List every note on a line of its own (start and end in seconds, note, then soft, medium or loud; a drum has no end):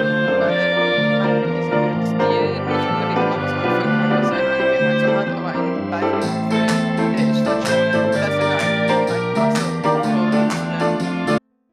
0.00 0.24 D2 loud
0.00 0.45 D3 medium
0.00 0.48 D3 medium
0.00 0.46 F3 medium
0.00 0.48 A3 medium
0.00 0.48 C4 medium
0.00 0.48 F4 medium
0.00 0.45 F4 medium
0.00 0.45 A4 medium
0.00 0.44 C5 loud
0.27 0.45 F#2 loud
0.27 0.34 C4 medium
0.27 0.34 D4 medium
0.27 0.34 F4 medium
0.27 0.34 A4 medium
0.27 0.34 C5 medium
0.37 0.48 C4 medium
0.37 0.48 D4 medium
0.37 0.48 F4 medium
0.37 0.48 A4 medium
0.37 0.48 D5 medium
0.47 0.89 F2 loud
0.47 2.35 F3 medium
0.47 2.35 A#3 medium
0.47 2.35 D4 medium
0.47 1.41 F4 medium
0.47 1.41 A#4 medium
0.47 1.24 D5 loud
0.76 0.88 A#3 medium
0.76 0.88 D4 medium
0.76 0.88 F4 medium
0.76 0.88 A#4 medium
0.76 0.88 D5 medium
0.97 1.37 D2 medium
1.23 1.36 A#3 medium
1.23 1.36 D4 medium
1.23 1.36 F4 medium
1.23 1.36 A#4 medium
1.23 1.43 C5 loud
1.23 1.36 D5 medium
1.44 1.68 E2 loud
1.44 2.36 D4 medium
1.44 2.36 F4 medium
1.44 1.92 A#4 medium
1.71 1.89 D2 medium
1.71 1.84 A#3 medium
1.71 1.84 D4 medium
1.71 1.84 F4 medium
1.71 1.84 A#4 medium
1.71 1.84 D5 medium
1.93 2.16 A1 medium
2.19 2.37 G#1 medium
2.19 2.25 A#3 medium
2.19 2.26 D4 medium
2.19 2.26 F4 medium
2.19 2.26 A#4 medium
2.19 2.26 C5 loud
2.29 2.40 A#3 medium
2.29 2.40 D4 medium
2.29 2.40 F4 medium
2.29 2.40 A#4 medium
2.29 2.40 C5 medium
2.40 2.81 G1 medium
2.40 3.11 G2 medium
2.40 4.27 F3 medium
2.40 4.27 G3 medium
2.40 4.28 B3 medium
2.40 4.27 D4 medium
2.40 4.27 G4 medium
2.67 2.79 B3 medium
2.67 2.79 D4 medium
2.67 3.36 D4 medium
2.67 2.79 F4 medium
2.67 3.36 F4 medium
2.67 2.79 G4 medium
2.67 3.13 A4 loud
2.67 2.79 B4 medium
2.89 3.29 A1 medium
3.15 3.27 B3 medium
3.15 3.28 D4 medium
3.15 3.27 F4 medium
3.15 3.28 G4 medium
3.15 3.35 A4 medium
3.15 3.28 B4 loud
3.36 3.59 G1 loud
3.36 4.28 D4 medium
3.36 4.28 F4 medium
3.36 3.83 B4 loud
3.63 3.81 B1 loud
3.63 3.75 B3 medium
3.63 3.75 D4 medium
3.63 3.75 F4 medium
3.63 3.75 G4 medium
3.63 3.75 B4 medium
3.84 4.24 D2 medium
3.84 4.10 B4 loud
4.10 4.17 B3 medium
4.10 4.17 D4 medium
4.10 4.17 F4 medium
4.10 4.17 G4 medium
4.10 4.30 B4 loud
4.10 4.17 D5 medium
4.21 4.31 B3 medium
4.21 4.31 D4 medium
4.21 4.31 F4 medium
4.21 4.31 G4 medium
4.21 4.31 D5 medium
4.31 4.72 C2 medium
4.31 5.03 C3 medium
4.31 6.18 G3 medium
4.31 6.18 C4 medium
4.31 4.37 D4 medium
4.31 5.23 E4 medium
4.31 5.23 G4 medium
4.31 5.27 C5 loud
4.37 6.21 E4 medium
4.59 4.71 G3 medium
4.59 4.71 C4 medium
4.59 4.71 E4 medium
4.59 4.71 G4 medium
4.59 4.71 C5 medium
4.80 5.20 D2 medium
5.07 5.19 G3 loud
5.07 5.19 C4 medium
5.07 5.19 E4 medium
5.07 5.19 G4 medium
5.07 5.19 A4 loud
5.27 5.50 E2 loud
5.27 6.19 C4 medium
5.27 6.19 E4 medium
5.27 5.75 G4 medium
5.54 5.71 F2 loud
5.54 5.66 G3 medium
5.54 5.66 C4 medium
5.54 5.66 E4 medium
5.54 5.66 G4 medium
5.54 5.66 A#4 medium
5.75 6.15 G2 loud
6.02 6.08 G3 medium
6.02 6.08 C4 medium
6.02 6.08 E4 medium
6.02 6.08 G4 medium
6.02 6.08 A4 loud
6.12 6.22 G3 medium
6.12 6.22 C4 medium
6.12 6.22 E4 medium
6.12 6.22 G4 medium
6.12 6.22 A4 medium
6.21 6.63 A1 medium
6.21 6.94 A2 medium
6.21 8.10 A3 medium
6.21 6.29 B3 medium
6.21 8.09 E4 medium
6.21 tambourine medium
6.28 8.13 C4 medium
6.50 6.62 A3 medium
6.50 6.62 C4 medium
6.50 7.42 C4 medium
6.50 6.62 E4 medium
6.50 7.18 E4 medium
6.50 6.62 A4 medium
6.50 7.15 A4 loud
6.50 6.62 C5 medium
6.50 tambourine medium
6.69 7.10 E2 medium
6.69 clap loud
6.69 tambourine loud
6.97 7.10 A3 medium
6.97 7.10 C4 medium
6.97 7.10 E4 medium
6.97 7.10 A4 medium
6.97 7.10 C5 medium
6.97 tambourine medium
7.17 7.42 D2 loud
7.17 7.67 E4 medium
7.17 7.67 A4 medium
7.17 7.66 C5 loud
7.17 tambourine medium
7.45 7.62 C2 medium
7.45 7.58 A3 medium
7.45 7.58 C4 medium
7.45 7.58 E4 medium
7.45 7.58 A4 medium
7.45 7.58 D5 medium
7.45 tambourine medium
7.66 7.89 A1 loud
7.66 8.11 E4 medium
7.66 8.11 A4 medium
7.66 8.11 C5 loud
7.66 clap loud
7.66 tambourine loud
7.93 8.10 G#1 medium
7.93 7.99 A3 medium
7.93 7.99 C4 medium
7.93 8.00 E4 medium
7.93 7.99 A4 medium
7.93 8.00 D5 medium
7.93 tambourine medium
8.04 8.13 A3 medium
8.04 8.13 C4 medium
8.04 8.14 E4 medium
8.04 8.14 A4 medium
8.04 8.14 C5 medium
8.12 8.54 G1 medium
8.12 8.85 G2 medium
8.12 8.20 A3 medium
8.12 10.01 D4 medium
8.12 9.06 G4 medium
8.12 10.01 G4 medium
8.12 9.06 A#4 loud
8.12 9.09 D5 loud
8.12 tambourine medium
8.20 10.04 A#3 medium
8.41 8.53 A#3 medium
8.41 8.53 D4 medium
8.41 8.53 G4 medium
8.41 8.53 A#4 medium
8.41 8.53 D5 medium
8.41 tambourine medium
8.60 9.02 A1 medium
8.60 clap loud
8.60 tambourine loud
8.88 9.01 A#3 loud
8.88 9.01 D4 medium
8.88 9.01 G4 medium
8.88 9.01 A#4 medium
8.88 9.01 C5 loud
8.88 tambourine medium
9.07 9.36 A#1 loud
9.07 10.01 D4 medium
9.07 10.01 G4 medium
9.07 9.54 A#4 medium
9.07 tambourine medium
9.35 9.53 D2 medium
9.35 9.48 A#3 medium
9.35 9.48 D4 medium
9.35 9.49 G4 medium
9.35 9.49 A#4 medium
9.35 9.49 E5 medium
9.35 tambourine medium
9.56 9.80 E2 loud
9.56 clap loud
9.56 tambourine loud
9.83 10.01 D#2 loud
9.83 9.90 A#3 loud
9.83 9.90 D4 medium
9.83 9.90 G4 medium
9.83 9.90 A#4 medium
9.83 9.91 D5 loud
9.83 tambourine medium
9.94 10.04 A#3 medium
9.94 10.04 D4 medium
9.94 10.05 G4 medium
9.94 10.05 A#4 medium
9.94 10.05 F5 medium
10.03 10.45 D2 loud
10.03 10.76 D3 medium
10.03 11.38 A3 medium
10.03 10.97 A3 medium
10.03 11.38 D4 medium
10.03 10.32 D4 medium
10.03 11.38 F4 medium
10.03 10.31 F4 loud
10.03 tambourine medium
10.32 10.44 A3 medium
10.32 10.44 D4 medium
10.32 11.00 D4 loud
10.32 10.44 F4 medium
10.32 10.80 G4 loud
10.32 10.44 A4 medium
10.32 10.44 D5 medium
10.32 tambourine medium
10.51 10.93 E2 medium
10.51 clap loud
10.51 tambourine loud
10.80 10.92 A3 medium
10.80 10.92 D4 medium
10.80 10.92 F4 medium
10.80 10.92 A4 medium
10.80 10.92 D5 medium
10.80 tambourine medium
11.00 11.24 F2 loud
11.00 11.38 A3 medium
11.00 11.38 D4 medium
11.00 11.38 F4 medium
11.00 tambourine medium
11.27 11.38 D2 medium
11.27 11.38 A3 medium
11.27 11.38 D4 medium
11.27 11.38 F4 medium
11.27 11.38 A4 medium
11.27 11.38 D5 medium
11.27 tambourine medium